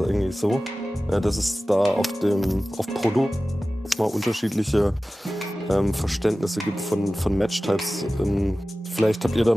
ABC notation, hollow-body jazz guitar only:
X:1
M:4/4
L:1/16
Q:"Swing 16ths" 1/4=101
K:Bbdor
V:1 name="Hollow-body jazz guitar"
[B,Acd]3 [B,Acd]2 [B,Acd]8 [B,Acd]3- | [B,Acd]3 [B,Acd]2 [B,Acd]8- [B,Acd]3 | z3 [F,EGA]2 [F,EGA]8 [F,EGA]3- | [F,EGA]3 [F,EGA]2 [F,EGA]8- [F,EGA] [B,Acd]2 |]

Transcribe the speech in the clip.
eigentlich so, äh, dass es da auf dem auf Produkt jetzt mal unterschiedliche ähm, Verständnisse gibt von, von Match-Types. Ähm, Vielleicht habt ihr da